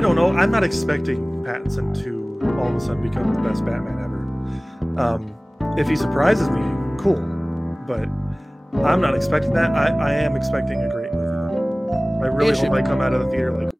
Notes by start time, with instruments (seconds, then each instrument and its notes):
0.00 felt piano D3 G3
0.07 fretless electric bass C2, felt piano B3, vibraphone G4
0.12 felt piano C4
0.16 felt piano D4
0.22 felt piano E4
0.73 fretless electric bass E2
1.66 fretless electric bass G1
2.41 fretless electric bass A#1, felt piano C#3 G#3
2.45 felt piano A#3 C4 F4
2.84 fretless electric bass G1
3.16 felt piano G3 C4
3.23 fretless electric bass A1, felt piano A3
3.28 felt piano B3 D4
3.38 felt piano E4
3.89 fretless electric bass C2
4.82 fretless electric bass E2
5.60 fretless electric bass A1, felt piano A3 D4
5.86 felt piano B3 E4
6.00 fretless electric bass B1, felt piano D4 G4
6.26 felt piano E4 A4
6.32 felt piano D3
6.36 fretless electric bass C2, felt piano G3 B3
6.44 felt piano C4 E4
7.04 fretless electric bass E2
7.97 fretless electric bass G1
8.73 fretless electric bass A#1, felt piano C#3 G#3 A#3
8.78 felt piano C3 D#4, vibraphone C#5
8.87 felt piano F4
9.16 fretless electric bass G1
9.47 felt piano B2 G3
9.54 fretless electric bass A1, felt piano C3 A3, vibraphone E5
9.59 felt piano B3 E4
10.20 fretless electric bass C2
10.75 vibraphone D5
11.13 fretless electric bass E2
11.49 felt piano G3 A3 C4
11.54 felt piano E4, vibraphone C5
11.88 fretless electric bass A1, vibraphone F5
11.93 vibraphone E5
12.31 fretless electric bass B1
12.63 felt piano D3 G3
12.67 fretless electric bass C2, vibraphone E5
12.71 felt piano C4, vibraphone D5
12.79 felt piano D4
12.85 felt piano E4
13.11 vibraphone C5
13.36 fretless electric bass E2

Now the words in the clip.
don't know. I'm not expecting Pattinson to all of a sudden become the best Batman ever. Um, if he surprises me, cool. But I'm not expecting that. I, I am expecting a great movie though. I really hope should- I come out of the theater like,